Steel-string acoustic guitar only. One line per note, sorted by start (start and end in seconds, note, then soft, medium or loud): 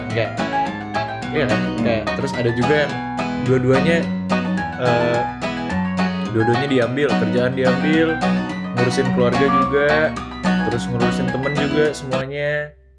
0.10 0.64 A2 medium
0.37 0.64 E3 medium
0.37 0.65 A3 loud
0.37 0.65 C#4 loud
0.37 0.66 E4 loud
0.66 0.93 G#2 medium
0.94 1.21 A2 medium
1.22 1.76 B2 medium
1.49 1.64 F#3 loud
1.49 1.65 B3 medium
1.49 1.65 D#4 loud
1.49 1.63 F#4 loud
1.64 1.79 D#4 medium
1.64 1.77 F#4 medium
1.78 2.05 G#2 medium
2.07 2.33 F#2 medium
2.33 2.87 E2 medium
2.61 2.89 E3 loud
2.61 2.89 G#3 loud
2.61 2.89 B3 loud
2.61 2.90 E4 loud
2.89 3.43 B2 medium
3.17 3.45 E3 medium
3.17 3.45 G#3 loud
3.17 3.45 B3 loud
3.17 3.46 E4 loud
3.46 3.99 B2 loud
3.73 4.01 F#3 loud
3.73 4.01 B3 loud
3.73 4.01 D#4 loud
3.73 4.02 F#4 loud
4.03 4.56 F#2 loud
4.29 4.44 F#3 medium
4.29 4.45 B3 loud
4.29 4.45 D#4 medium
4.29 4.44 F#4 medium
4.45 4.59 D#4 soft
4.45 4.58 F#4 medium
4.57 5.11 E2 medium
4.85 5.12 E3 loud
4.85 5.13 G#3 loud
4.85 5.13 B3 loud
4.85 5.14 E4 loud
5.14 5.68 B2 loud
5.42 5.69 E3 loud
5.42 5.69 G#3 loud
5.42 5.69 B3 medium
5.42 5.70 E4 loud
5.70 6.23 F#2 medium
5.97 6.24 F#3 loud
5.97 6.25 A3 loud
5.97 6.25 C#4 loud
5.97 6.25 G#4 loud
6.25 6.52 G#2 medium
6.54 6.80 A2 loud
6.82 7.35 B2 medium
7.09 7.36 F#3 loud
7.09 7.36 B3 loud
7.09 7.37 D#4 loud
7.09 7.37 F#4 loud
7.37 7.91 F#2 medium
7.65 7.92 F#3 loud
7.65 7.92 B3 medium
7.65 7.93 D#4 loud
7.65 7.93 F#4 loud
7.93 8.47 B2 medium
8.21 8.36 F#3 loud
8.21 8.36 B3 loud
8.21 8.37 D#4 loud
8.21 8.35 F#4 loud
8.37 8.50 D#4 medium
8.37 8.49 F#4 medium
8.49 9.03 F#2 medium
8.77 9.04 F#3 medium
8.77 9.04 B3 medium
8.77 9.05 D#4 medium
8.77 9.05 F#4 loud
9.05 9.59 F#2 medium
9.32 9.60 F#3 loud
9.32 9.60 A#3 loud
9.32 9.61 C#4 loud
9.32 9.61 F#4 loud
9.62 9.88 G#2 medium
9.89 10.16 A#2 medium
10.16 10.70 B2 loud
10.43 10.59 F#3 loud
10.43 10.59 B3 loud
10.43 10.59 D#4 loud
10.43 10.57 F#4 loud
10.58 10.73 D#4 medium
10.58 10.72 F#4 medium
10.71 11.25 F#2 loud
11.00 11.27 F#3 loud
11.00 11.27 B3 loud
11.00 11.28 D#4 loud
11.00 11.28 F#4 loud
11.28 11.82 E2 medium
11.55 11.70 E3 loud
11.55 11.71 G#3 loud
11.55 11.71 B3 loud
11.55 11.70 E4 loud
11.71 11.85 B3 medium
11.71 11.84 E4 medium
11.85 12.21 B2 loud
12.11 12.21 E3 medium
12.11 12.21 G#3 medium
12.11 12.21 B3 loud
12.11 12.21 E4 loud